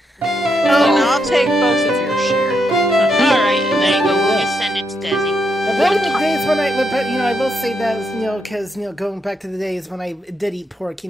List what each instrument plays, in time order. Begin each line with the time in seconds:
0.21 hurdy-gurdy G2, lute F4, fiddle F5
0.45 lute E4, fiddle E5
0.63 lute D4, fiddle D5
0.84 lute C4, fiddle C5
1.26 lute B3, fiddle B4
1.46 lute D4, fiddle D5
1.69 lute C4
1.88 lute B3, fiddle B4
2.08 lute C4, fiddle C5
2.30 lute C4
2.50 lute B3, fiddle B4
2.70 lute F4, fiddle F5
2.91 fiddle E5
3.11 lute D4, fiddle D5
3.30 lute C4, fiddle C5
3.71 lute D4, fiddle D5
3.89 lute G4, fiddle G5
3.99 fiddle A5
4.04 lute G4, fiddle G5
5.11 hurdy-gurdy G2, lute G4, fiddle G5